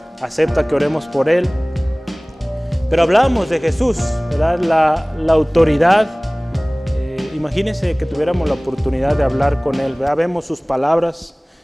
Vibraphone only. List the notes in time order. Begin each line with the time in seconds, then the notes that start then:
1.43 C5
1.95 D#5
2.39 D5
2.72 C5
2.89 A#4
3.03 C5
6.53 C5
7.08 D#5
7.50 D5
7.82 C5
8.02 A#4
8.15 C5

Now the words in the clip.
acepta que oremos por él. Pero hablábamos de Jesús, ¿verdad? La, la autoridad. Eh, imagínense que tuviéramos la oportunidad de hablar con él. Vemos sus palabras